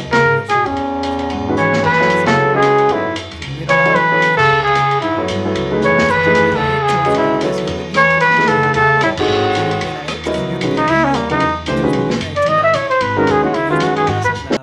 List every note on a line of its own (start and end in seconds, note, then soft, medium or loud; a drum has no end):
0.05 0.13 D#2 medium
0.12 0.22 C2 medium
0.12 0.37 C#3 medium
0.12 0.37 A#4 loud
0.12 snare medium
0.12 ride medium
0.24 0.63 G#2 medium
0.49 0.68 B2 medium
0.49 0.68 G#4 medium
0.49 cross-stick medium
0.49 hi-hat pedal medium
0.49 ride medium
0.66 0.76 D#2 medium
0.66 1.56 E2 medium
0.66 1.56 C#4 medium
0.66 kick soft
0.66 ride soft
0.76 1.27 E2 medium
0.76 ride soft
1.03 hi-hat pedal medium
1.03 ride medium
1.19 ride soft
1.30 1.81 G#2 medium
1.30 ride soft
1.48 1.82 D#3 medium
1.48 1.82 G#3 medium
1.48 1.82 C#4 medium
1.48 1.82 F#4 medium
1.48 1.82 B4 medium
1.56 1.81 E3 medium
1.56 1.81 C#5 loud
1.56 hi-hat pedal medium
1.73 snare medium
1.82 2.34 F#2 medium
1.82 2.22 E3 medium
1.82 2.24 B4 loud
1.82 kick medium
1.82 crash medium
1.92 snare soft
2.00 2.25 F#3 medium
2.00 2.25 B3 medium
2.00 2.25 E4 medium
2.00 2.25 A4 medium
2.00 2.25 C#5 medium
2.00 snare soft
2.10 hi-hat pedal medium
2.10 ride medium
2.26 2.50 C#3 medium
2.26 2.51 F#3 medium
2.26 2.51 B3 medium
2.26 2.51 E4 medium
2.26 2.51 A4 medium
2.26 2.51 C#5 medium
2.26 snare medium
2.26 ride medium
2.37 2.87 C#2 medium
2.53 2.94 C#3 medium
2.53 2.88 G#3 medium
2.53 2.88 C#4 medium
2.53 2.88 F#4 medium
2.53 2.94 G#4 loud
2.53 2.88 B4 medium
2.53 2.88 D#5 medium
2.62 cross-stick medium
2.62 hi-hat pedal medium
2.62 ride medium
2.78 ride soft
2.88 3.28 F#2 medium
2.88 3.04 F#3 medium
2.88 3.04 B3 medium
2.88 3.04 E4 soft
2.88 3.04 A4 medium
2.88 3.05 C#5 medium
2.88 ride medium
2.92 3.18 G#2 medium
2.92 3.18 E4 medium
3.16 hi-hat pedal medium
3.16 ride medium
3.31 3.42 E2 medium
3.31 ride soft
3.42 3.93 C#2 medium
3.42 ride medium
3.69 3.96 E3 loud
3.69 3.97 C#5 loud
3.69 cross-stick medium
3.69 hi-hat pedal medium
3.69 ride medium
3.85 3.95 F#3 medium
3.85 3.95 B3 medium
3.85 3.95 E4 medium
3.85 3.95 A4 medium
3.85 3.95 D#5 medium
3.85 ride soft
3.95 4.46 A1 medium
3.95 4.36 E3 medium
3.95 4.37 B4 loud
3.95 ride medium
4.11 4.21 F#3 medium
4.11 4.21 B3 medium
4.11 4.21 E4 medium
4.11 4.21 A4 medium
4.11 4.21 C#5 medium
4.22 hi-hat pedal medium
4.22 ride medium
4.37 4.62 C#3 medium
4.37 4.63 A4 loud
4.37 kick medium
4.37 crash medium
4.49 4.74 C#2 medium
4.62 4.98 C#3 medium
4.62 4.99 G#4 medium
4.75 5.00 F2 medium
4.75 cross-stick medium
4.75 hi-hat pedal medium
4.75 ride medium
4.91 ride soft
5.01 5.27 F#2 medium
5.01 5.26 G#2 medium
5.01 5.26 E4 medium
5.01 ride soft
5.18 5.43 F#3 medium
5.18 5.43 B3 medium
5.18 5.43 E4 medium
5.18 5.43 A4 medium
5.18 5.43 C#5 medium
5.28 5.54 G2 medium
5.28 hi-hat pedal medium
5.28 ride medium
5.45 5.70 F#3 medium
5.45 5.70 B3 medium
5.45 5.70 E4 medium
5.45 5.70 A4 medium
5.45 5.70 C#5 medium
5.54 5.88 C#2 medium
5.54 ride medium
5.71 6.07 E3 medium
5.71 6.07 A3 medium
5.71 6.07 D#4 medium
5.71 6.07 G#4 medium
5.71 6.07 B4 medium
5.82 6.10 E3 medium
5.82 6.12 C#5 loud
5.82 hi-hat pedal medium
5.89 5.98 F#2 medium
5.98 6.08 E2 medium
5.98 snare medium
6.08 6.48 F#2 medium
6.08 6.55 E3 medium
6.08 6.57 B4 loud
6.08 kick medium
6.08 crash medium
6.26 6.61 E3 medium
6.26 6.60 A3 medium
6.26 6.60 D#4 medium
6.26 6.60 G#4 medium
6.26 6.61 B4 medium
6.35 hi-hat pedal medium
6.35 ride medium
6.51 6.60 G2 medium
6.51 6.81 C#3 medium
6.51 kick medium
6.51 crash medium
6.56 6.84 A4 medium
6.60 7.12 E2 medium
6.81 7.17 C#3 medium
6.81 7.16 G#4 loud
6.88 cross-stick medium
6.88 hi-hat pedal medium
6.88 ride medium
7.05 7.40 G#3 medium
7.05 7.40 C#4 medium
7.05 7.40 F#4 medium
7.05 7.40 B4 medium
7.05 7.40 D#5 medium
7.05 ride soft
7.14 7.65 C#2 medium
7.14 7.41 A2 medium
7.14 7.41 E4 medium
7.14 ride medium
7.41 7.82 F#3 medium
7.41 7.82 B3 medium
7.41 7.81 E4 medium
7.41 7.82 A4 medium
7.41 7.82 C#5 medium
7.41 hi-hat pedal medium
7.41 ride medium
7.58 ride soft
7.67 8.18 E2 medium
7.67 ride medium
7.94 8.19 E3 medium
7.94 8.21 C#5 loud
7.94 cross-stick medium
7.94 hi-hat pedal medium
7.94 ride medium
8.10 ride soft
8.20 8.72 F#2 medium
8.20 8.51 E3 medium
8.20 8.50 B4 loud
8.20 ride medium
8.30 snare soft
8.36 8.73 E3 medium
8.36 8.73 A3 medium
8.36 8.73 D#4 soft
8.36 8.73 G#4 medium
8.36 8.73 B4 medium
8.36 snare soft
8.36 ride soft
8.47 8.75 C#3 medium
8.47 8.75 A4 loud
8.47 hi-hat pedal medium
8.47 ride medium
8.63 ride soft
8.74 9.14 E2 medium
8.74 9.00 A4 loud
8.74 ride medium
8.78 9.01 C#3 medium
9.01 9.11 A2 medium
9.01 9.10 E4 medium
9.01 cross-stick medium
9.01 hi-hat pedal medium
9.01 ride medium
9.17 9.27 A1 medium
9.17 10.05 A2 medium
9.17 9.53 C4 medium
9.17 9.54 D#4 medium
9.17 9.54 F#4 medium
9.17 10.06 F#4 medium
9.17 9.53 G#4 medium
9.17 9.54 A4 medium
9.17 kick medium
9.17 crash medium
9.27 9.78 G#1 medium
9.55 9.70 G#3 medium
9.55 9.69 C4 medium
9.55 9.70 D#4 soft
9.55 9.70 F#4 soft
9.55 9.70 A4 medium
9.55 hi-hat pedal medium
9.55 ride medium
9.71 ride soft
9.81 10.32 D#2 medium
9.81 ride medium
10.08 cross-stick medium
10.08 hi-hat pedal medium
10.08 ride medium
10.24 10.60 F#3 medium
10.24 10.60 B3 medium
10.24 10.60 E4 medium
10.24 10.60 A#4 medium
10.24 10.60 D#5 medium
10.24 ride soft
10.34 10.60 C#2 medium
10.34 ride soft
10.61 10.86 B1 medium
10.61 10.76 D#3 medium
10.61 10.76 G#3 soft
10.61 10.77 C#4 medium
10.61 10.77 F#4 medium
10.61 10.77 B4 medium
10.61 hi-hat pedal medium
10.61 ride medium
10.77 10.91 D#4 medium
10.77 ride soft
10.87 11.13 C#2 medium
10.87 11.06 E4 loud
10.87 ride medium
11.04 11.17 C#4 medium
11.14 11.40 D#2 medium
11.14 11.31 A#3 medium
11.14 hi-hat pedal medium
11.14 ride medium
11.29 11.40 C#3 medium
11.29 11.40 F#3 medium
11.29 11.40 B3 medium
11.29 11.56 D#4 medium
11.29 11.40 E4 medium
11.29 11.40 A#4 medium
11.29 ride soft
11.40 11.66 E2 medium
11.40 ride medium
11.66 11.92 C#2 medium
11.66 11.82 E3 medium
11.66 11.82 A3 medium
11.66 11.82 D4 medium
11.66 11.82 G4 medium
11.66 11.82 C5 medium
11.66 hi-hat pedal medium
11.66 ride medium
11.83 12.07 D#3 medium
11.83 12.07 G#3 medium
11.83 12.07 C#4 medium
11.83 12.07 F#4 medium
11.83 12.07 B4 medium
11.93 12.19 B1 medium
11.93 ride medium
12.10 snare medium
12.20 12.46 F#1 medium
12.20 hi-hat pedal medium
12.20 ride medium
12.36 12.50 D5 medium
12.36 ride soft
12.46 12.73 G#1 medium
12.46 12.63 D#5 loud
12.46 ride medium
12.64 12.77 E5 loud
12.73 13.00 A#1 medium
12.73 12.89 C#5 medium
12.73 hi-hat pedal medium
12.73 ride medium
12.90 13.04 C5 medium
12.90 ride soft
13.01 13.26 G#1 loud
13.01 13.19 B4 medium
13.01 ride medium
13.16 13.42 D#3 medium
13.16 13.42 G#3 medium
13.16 13.42 C#4 medium
13.16 13.42 F#4 medium
13.16 13.33 A#4 medium
13.16 13.42 B4 medium
13.27 13.52 D#2 medium
13.27 hi-hat pedal medium
13.27 ride medium
13.31 13.44 G#4 medium
13.43 13.53 E3 medium
13.43 13.53 A#3 medium
13.43 13.53 D#4 medium
13.43 13.56 F#4 medium
13.43 13.53 G#4 medium
13.43 13.53 C#5 medium
13.53 13.79 E2 medium
13.53 13.70 E4 medium
13.53 ride medium
13.70 14.05 D#3 medium
13.70 14.05 G#3 medium
13.70 14.05 C#4 medium
13.70 13.85 F4 medium
13.70 14.05 F#4 medium
13.70 14.06 B4 medium
13.80 14.06 F#2 medium
13.80 13.96 F#4 medium
13.80 hi-hat pedal medium
13.80 ride medium
13.96 14.11 G#4 medium
13.96 ride soft
14.07 14.33 G#2 medium
14.07 14.24 F#4 medium
14.07 ride medium
14.24 14.31 B4 medium
14.24 kick medium
14.34 14.49 D#2 medium
14.34 hi-hat pedal soft
14.50 14.57 E3 medium
14.50 14.57 A#3 medium
14.50 14.57 D#4 medium
14.50 14.57 G#4 medium
14.50 14.57 C#5 medium
14.50 muted upright bass stroke soft
14.50 snare medium